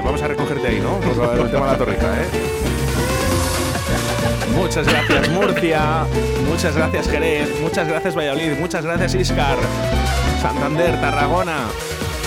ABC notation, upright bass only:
X:1
M:4/4
L:1/8
Q:"Swing" 1/4=189
K:F
V:1 name="Upright bass" clef=bass
D,,4 A,,,4 | G,,,4 D,,4 | C,,4 F,,4 | B,,,4 B,,,2 A,,,2 |
G,,,4 C,,4 | F,,4 D,,4 | z8 | F,,,4 B,,,2 C,,2 |
D,,4 A,,,4 |]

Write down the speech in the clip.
Vamos a recogerte ahí, ¿no? Por el tema de la torrija, ¿eh? Muchas gracias Murcia, muchas gracias Jerez, muchas gracias Valladolid, muchas gracias Iscar, Santander, Tarragona.